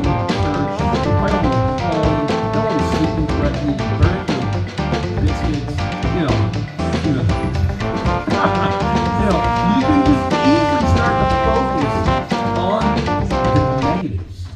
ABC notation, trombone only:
X:1
M:4/4
L:1/16
Q:"Swing 16ths" 1/4=120
K:Gdor
V:1 name="Trombone"
F,2 G,4 B, C D2 D C3 B, A,- | A,2 A,12 z2 | z16 | z12 z2 A,2 |
F,2 G,4 B,4 B,4 C2- | C2 D4 C8 A,2 | C2 B,4 B,2 D2 C4 B,2 |]